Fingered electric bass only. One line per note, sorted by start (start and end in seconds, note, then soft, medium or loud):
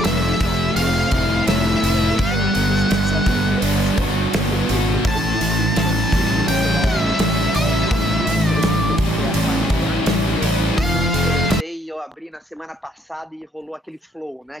0.05 0.32 F1 medium
0.41 0.68 F1 medium
0.76 1.03 F1 medium
1.12 1.39 F1 medium
1.47 1.74 F1 medium
1.83 2.10 F1 medium
2.19 2.46 G1 medium
2.55 2.82 G1 medium
2.91 3.18 G1 medium
3.27 3.54 G1 medium
3.62 3.89 G1 medium
3.98 4.25 G1 medium
4.34 4.61 G1 medium
4.69 4.96 G#1 medium
5.05 5.32 A1 medium
5.41 5.68 A1 medium
5.76 6.04 A1 medium
6.13 6.40 A1 medium
6.48 6.75 A1 medium
6.84 7.11 A1 medium
7.19 7.46 A1 medium
7.55 7.82 A1 medium
7.91 8.18 A1 medium
8.27 8.54 A1 medium
8.63 8.90 A1 medium
8.98 9.26 A1 medium
9.34 9.61 A1 medium
9.70 9.97 A1 medium
10.06 10.33 A1 medium
10.42 10.69 A1 medium
10.78 11.05 F1 medium
11.14 11.41 F1 medium
11.50 11.61 F1 medium